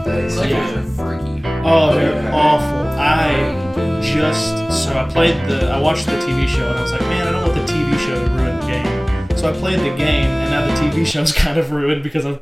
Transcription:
<<
  \new Staff \with { instrumentName = "Clean electric guitar" } { \time 4/4 \key f \lydian \tempo 4 = 130 r4 <c' f' a' c''>8 r4. <g d' e' b'>8 <g d' e' b'>8 | r4 <c' f' a' c''>8 r4. <bes e' g' c''>8 r8 | r4 <c' f' a' c''>8 r4. <g d' e' b'>8 <g d' e' b'>8 | r4 <c' f' a' c''>8 r4. <bes e' g' c''>8 r8 |
r4 <c' f' a' c''>8 r4. <g d' e' b'>8 <g d' e' b'>8 | r4 <c' f' a' c''>8 r4. <bes e' g' c''>8 r8 | }
  \new Staff \with { instrumentName = "Tenor saxophone" } { \time 4/4 \key f \lydian a2 r2 | c'4 d'4 e'8. d'8. c'8 | e'2.~ e'8 r8 | r4 f'4 bes'4 a'4 |
g'8 f'4. e'8 d'8 g'8. r16 | r4. e'2 a8 | }
  \new Staff \with { instrumentName = "Upright piano" } { \time 4/4 \key f \lydian <f a c' e' f'>8. r16 <f a c' f'>8. r16 <g b d' e'>8. r16 <g b d' e'>8. r16 | <f gis a c' f'>8. r16 <f g a c' f'>8. r16 <g bes c' e'>8. r16 <g bes c' dis' e'>8. r16 | <f gis a c' a'>8. r16 <f a c' e' a'>8. r16 <fis g b d' e'>8. r16 <g b d' fis' g'>8. r16 | <f gis a c' f'>8. r16 <f a c' f'>8. r16 <g bes c' e'>8. r16 <g bes c' d' e'>8. r16 |
<f a c' f'>8. r16 <f a c' f'>8. r16 <g b d' e'>8. r16 <g b d' g'>8. r16 | <f a c' e' f'>8. r16 <f a c' f'>8. r16 <g bes c' d' e'>8. r16 <g bes c' e'>8. r16 | }
  \new Staff \with { instrumentName = "Fingered electric bass" } { \clef bass \time 4/4 \key f \lydian f,,8 a,,8. r16 c,16 c,16 e,8 d,8 b,,8 fis,8 | f,8 d,8. r16 c,16 d,16 c,8 bes,,8 c,8 fis,8 | f,8 g,8 a,8 a,8 e,8 d,8 b,,8 fis,8 | f,,8 d,8. r16 c,16 d,16 c,8 bes,,8 c,8 fis,,8 |
f,,8 a,,8. r16 c,16 c,16 e,8 d,8 b,,8 fis,8 | f,8 d,8. r16 c,16 d,16 c,8. bes,,16 c,8 fis,8 | }
  \new DrumStaff \with { instrumentName = "Drums" } \drummode { \time 4/4 r4 r4 r4 r4 | r4 r4 r4 r4 | r4 r4 r4 r16 sn8 sn16 | <hh bd>16 sn16 hh16 sn16 <hh sn>8 hh16 bd16 <hh bd>8 hh8 <hh sn>8 hh8 |
<hh bd>16 sn16 hh8 <hh sn>16 hh16 hh16 bd16 <hh bd>8 hh16 hh16 <hh sn>8 <hh bd>8 | <hh bd>16 sn16 hh16 sn16 <hh sn>8 hh16 bd16 <hh bd>8 hh8 <hh sn>8 hh8 | }
>>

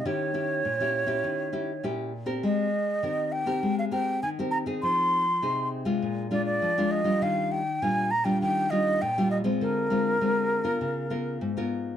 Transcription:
<<
  \new Staff \with { instrumentName = "Flute" } { \time 4/4 \key ees \major \tempo 4 = 100 des''2. r4 | ees''4. g''8. f''16 g''8 aes''8 bes''8 | c'''4. r4 d''16 d''8. ees''8 | f''8 g''8 aes''8 bes''16 g''16 g''8 ees''8 g''8 ees''8 |
bes'2. r4 | }
  \new Staff \with { instrumentName = "Nylon-string guitar" } { \time 4/4 \key ees \major << { <des' fes' g'>8 <des' fes' g'>8 r16 <des' fes' g'>8 <des' fes' g'>8. <des' fes' g'>16 r16 <des' fes' g'>8 r16 <c' g' bes'>16~ | <c' g' bes'>8 r8 <c' g' bes'>8. <c' g' bes'>8. <c' g' bes'>8 r16 <c' g' bes'>8 <c' ees' aes'>16~ | <c' ees' aes'>8. r16 <c' ees' aes'>8. <aes d' f'>8. <aes d' f'>8. <aes d' f'>8 <g d' f'>16~ | <g d' f'>8. r16 <g d' f'>8 r16 <g d' f'>8. <g d' f'>8 r16 <g d' f'>8 <aes c' f'>16~ |
<aes c' f'>8 <aes c' f'>8 <aes c' f'>8. <ces' f' bes'>8. <ces' f' bes'>8. <ces' f' bes'>8. | } \\ { ees4 bes,4 ees4 bes,4 | aes4 ees4 aes4 ees4 | f4 c4 bes,4 f4 | ees4 bes,4 ees4 bes,4 |
d4 d4 des4 aes,4 | } >> }
>>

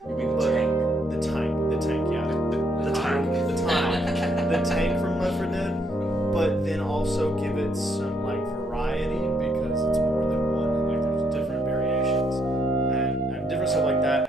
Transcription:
<<
  \new Staff \with { instrumentName = "Flugelhorn" } { \time 3/4 \key ees \major \tempo 4 = 63 ees''4 ees''2 | f''4 f''2 | ees''8 r8 ees''4 ees''4 | ees''4 ees''2 |
ees''4. r8 f''4 | }
  \new Staff \with { instrumentName = "French horn section" } { \time 3/4 \key ees \major c''4 bes'8 g'16 ees'16 f'8 g'8 | aes'16 c''16 bes'8 d''4. r8 | c''4 bes'8 aes'16 f'16 g'8 aes'8 | bes'8 c''8 ees''8 c''8 d''4 |
ees''4 f''4 ees''4 | }
  \new Staff \with { instrumentName = "Euphonium" } { \time 3/4 \key ees \major bes4 bes2 | bes4 bes2 | bes8 r8 bes4 bes4 | bes4 bes2 |
c'4. r8 c'4 | }
  \new Staff \with { instrumentName = "Trombone" } { \clef bass \time 3/4 \key ees \major g4 g2 | aes4 aes2 | g8 r8 g4 g4 | g4 g2 |
g4. r8 aes4 | }
  \new Staff \with { instrumentName = "Tuba" } { \clef bass \time 3/4 \key ees \major ees,2. | f,2. | g,2~ g,8 r8 | ees,2. |
c,2 aes,,4 | }
>>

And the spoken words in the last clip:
You mean the But- tank? The tank, the tank, yeah, The, the tank, the tank, the tank from Left 4 Dead. But then also give it some like variety because it's more than one and like there's different variations and and different stuff like that.